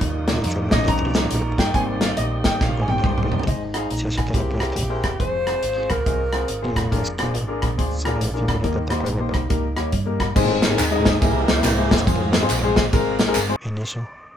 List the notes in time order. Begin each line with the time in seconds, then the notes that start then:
Already playing: D#3 D#4 F4
0.01 D#2 G3 A#3, kick, closed hi-hat
0.28 snare, closed hi-hat
0.44 F2, closed hi-hat
0.71 A#1 F3 G3 C#4 D#5, kick, snare, closed hi-hat
0.88 C2 A#5, kick, closed hi-hat
1.15 snare, closed hi-hat
1.31 A#1, closed hi-hat
1.58 G1 G5, kick, snare, closed hi-hat
1.74 G#1 G3 A#3 C4 G4 G#5, kick, closed hi-hat
2.01 F5, snare, closed hi-hat
2.17 A#1 D#5, closed hi-hat
2.44 G#1 G5, kick, snare, closed hi-hat
2.61 A#1 F5, kick, snare
2.81 G#5
2.88 G5, high tom
3.04 C2 C5, kick, mid tom
3.18 mid tom
3.31 G1, floor tom
3.39 floor tom
3.46 G#1 G#2 D#3 G#3 C4 D#4 G#4 C5 D#5, kick, closed hi-hat
3.74 D#4 G#4 C5 F5, cross-stick, closed hi-hat
3.90 A#1 A#5, closed hi-hat
4.18 G#5, kick, cross-stick, closed hi-hat
4.33 C2 C3 A#3 E4 G4 G#4 A#4 C5, kick, closed hi-hat
4.60 E4 G#4 A#4 C5, cross-stick, closed hi-hat
4.76 A#1, closed hi-hat
4.90 E4 G#4 A#4 C5
5.04 E1, kick, cross-stick, closed hi-hat
5.19 F1 F3 C4 F4 G#4 C5, kick, closed hi-hat
5.46 C4 F4 G#4 C5, cross-stick, closed hi-hat
5.63 G#1, closed hi-hat
5.76 C4 F4 G#4 C5
5.90 C#2 A#4, kick, cross-stick, closed hi-hat
6.06 C2 C4 F4 G#4 D#5, kick, closed hi-hat
6.32 C4 F4 G#4 C5, cross-stick, closed hi-hat
6.48 G#1, closed hi-hat
6.62 C4 F4 G#4 C5
6.76 E1, kick, cross-stick, closed hi-hat
6.91 F1 A#3 D4 F4 G#4 A#4, kick, closed hi-hat
7.19 D4 F4 G#4 C5, cross-stick, closed hi-hat
7.35 G#1, closed hi-hat
7.48 D4 F4 G#4 A#4
7.62 A#1, kick, cross-stick, closed hi-hat
7.78 D2 D4 F4 G#4 C5, kick, closed hi-hat
8.04 D4 F4 G#4 A#4, cross-stick, closed hi-hat
8.21 A#1, closed hi-hat
8.34 D4 F4 G#4 A#4
8.48 D2, kick, cross-stick, closed hi-hat
8.63 D#2 D#3 G3 A#3 D#4 G4 A#4, kick, closed hi-hat
8.90 A#3 D#4 G4 C5, cross-stick, closed hi-hat
9.06 A#1, closed hi-hat
9.19 A#3 D#4 G4 C5
9.34 C2, kick, cross-stick, closed hi-hat
9.49 C#2 A#3 D#4 G4 A#4, kick, closed hi-hat
9.76 D#2 A#3 D#4 G4 C#5, cross-stick, closed hi-hat
9.92 G2, kick, closed hi-hat
10.06 A#3 D#4 G4 A#4
10.20 G1, kick, cross-stick, closed hi-hat
10.35 G#1 G#2 D#3 G#3 C4 D#4 G#4 C5, kick, crash, tambourine
10.62 snare, clap, ride, tambourine
10.70 G#3 C4 D#4 G#4 A#4
10.78 D#2 C4 D#4 G#4, clap, ride, tambourine
10.91 G#3 C4 D#4 G#4 D#5
11.05 kick, snare, ride, tambourine
11.21 C2 C3 E3 G#3 A#3 C4 E4 G4 G#4 A#4, kick, ride, tambourine
11.48 C#2 E4 G4 C5, snare, ride, tambourine
11.56 A#3 C4 E4 G4 A#4
11.64 C2, clap, ride, tambourine
11.77 A#3 C4 E4 G4 G#4
11.91 E1 C4 F4 G#4, kick, snare, ride, tambourine
12.07 F2 F3 G#3 C4 F4 G#4 C5, kick, ride, tambourine
12.33 snare, clap, ride, tambourine
12.42 G#3 C4 F4 G#4 C5
12.49 A#1, clap, ride, tambourine
12.63 G#3 C4 F4 G#4 C5
12.76 F3 G#3 C4, kick, snare, ride, tambourine
12.93 G#1 G#3 C4 F4 G#4 A#4, kick, ride, tambourine
13.19 snare, ride, tambourine
13.27 G#3 C4 F4 G#4 A#4
13.35 G1, clap, ride, tambourine
13.49 G#3 C4 F4 G#4 C5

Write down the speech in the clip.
del salón de tres de prepa. Y cuando de repente se azota la puerta, y de una esquina sale la figura que atacó a Gopar, y agarra escudero y lo lanza por la ventana. En eso,